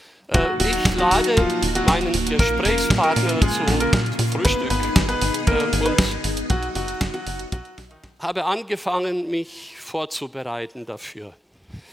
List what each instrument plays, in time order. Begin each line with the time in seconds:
0.34 analog synth bass D#1, grand piano F#3 F#4, string machine A#3 D#4 F#4, kick, closed hi-hat
0.60 analog synth bass D#1, grand piano F#3 F#4, open hi-hat
0.73 closed hi-hat
0.85 analog synth bass D#1, kick, snare, closed hi-hat
0.98 grand piano F#3 F#4, closed hi-hat
1.11 analog synth bass D#1, open hi-hat
1.24 closed hi-hat
1.37 analog synth bass D#1, grand piano F3 F4, kick, closed hi-hat
1.50 closed hi-hat
1.62 analog synth bass D#1, open hi-hat
1.75 grand piano F#3 F#4, closed hi-hat
1.88 analog synth bass D#1, kick, snare, closed hi-hat
2.01 closed hi-hat
2.14 analog synth bass D#1, open hi-hat
2.27 closed hi-hat
2.39 analog synth bass A#1, grand piano A#3 A#4, string machine C#4 F4, kick, closed hi-hat
2.65 analog synth bass F1, grand piano A#3 A#4, open hi-hat
2.78 closed hi-hat
2.90 analog synth bass A#2, kick, snare, closed hi-hat
3.03 grand piano A#3 A#4, closed hi-hat
3.16 analog synth bass A#2, open hi-hat
3.29 closed hi-hat
3.42 analog synth bass A#1, grand piano G#3 G#4, kick, closed hi-hat
3.55 closed hi-hat
3.68 analog synth bass A#1, snare, open hi-hat
3.80 grand piano A#3 A#4, closed hi-hat
3.93 analog synth bass A#2, kick, snare, closed hi-hat
4.06 closed hi-hat
4.19 analog synth bass A#2, open hi-hat
4.32 closed hi-hat
4.45 analog synth bass G#1, string machine B3 D#4 G#4, grand piano B3 B4, kick, closed hi-hat
4.70 analog synth bass G#1, grand piano B3 B4, open hi-hat
4.83 closed hi-hat
4.96 analog synth bass G#1, kick, snare, closed hi-hat
5.09 grand piano B3 B4, closed hi-hat
5.21 analog synth bass G#1, open hi-hat
5.34 closed hi-hat
5.47 analog synth bass G#1, grand piano A#3 A#4, kick, closed hi-hat
5.60 closed hi-hat
5.73 analog synth bass G#1, open hi-hat
5.86 grand piano B3 B4, closed hi-hat
5.98 analog synth bass G#1, kick, snare, closed hi-hat
6.11 closed hi-hat
6.24 analog synth bass G#1, open hi-hat
6.37 closed hi-hat
6.50 analog synth bass B1, grand piano F#3 F#4, string machine F#4, kick, closed hi-hat
6.63 closed hi-hat
6.75 analog synth bass F#1, grand piano F#3 F#4, open hi-hat
6.88 closed hi-hat
7.01 analog synth bass F#1, kick, snare, closed hi-hat
7.14 grand piano F#3 F#4, closed hi-hat
7.27 analog synth bass F#1, open hi-hat
7.39 closed hi-hat
7.52 analog synth bass B1, grand piano F#3 F#4, kick, closed hi-hat
7.65 closed hi-hat
7.78 analog synth bass B1, snare, open hi-hat
7.91 grand piano D#3 D#4, closed hi-hat
8.04 analog synth bass B1, kick, snare, closed hi-hat
8.16 closed hi-hat
8.29 analog synth bass B1, open hi-hat
8.42 closed hi-hat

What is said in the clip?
äh, ich lade meinen Gesprächspartner zu, zum Frühstück äh, und habe angefangen, mich vorzubereiten dafür.